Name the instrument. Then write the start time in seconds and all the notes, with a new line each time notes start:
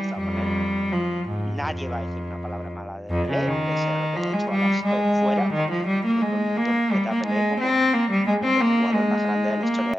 cello
Already playing: G3
0.18 F2 G3
0.92 F3
1.28 G#2
1.63 F2
3.10 F2
3.30 C#3
3.47 D#3
4.16 F3
4.33 G#3
4.50 G3
4.85 G#3
5.37 G3
5.53 D#3
5.71 F3
5.87 G3
6.05 A#3
6.22 G#3
6.57 A#3
6.92 G3
7.10 A#3
7.26 G#3
7.61 C4
7.94 A#3
8.10 G3
8.27 G#3
8.44 C4
8.61 A#3
8.94 G#3
9.62 A#3